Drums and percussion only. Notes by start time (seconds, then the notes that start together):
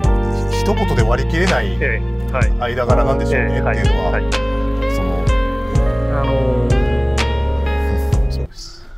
0.04 kick, closed hi-hat
0.99 kick, closed hi-hat
1.46 clap, closed hi-hat
2.41 kick, closed hi-hat
2.90 kick, closed hi-hat
3.85 kick, closed hi-hat
4.32 clap, closed hi-hat
5.27 kick, closed hi-hat
5.75 kick, closed hi-hat
6.70 kick, closed hi-hat
7.18 clap, closed hi-hat
8.13 kick, closed hi-hat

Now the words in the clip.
一言で割り切れないええ、はい。間柄なんでしょうね、ええっていうのは、はいそのあのー、そうです。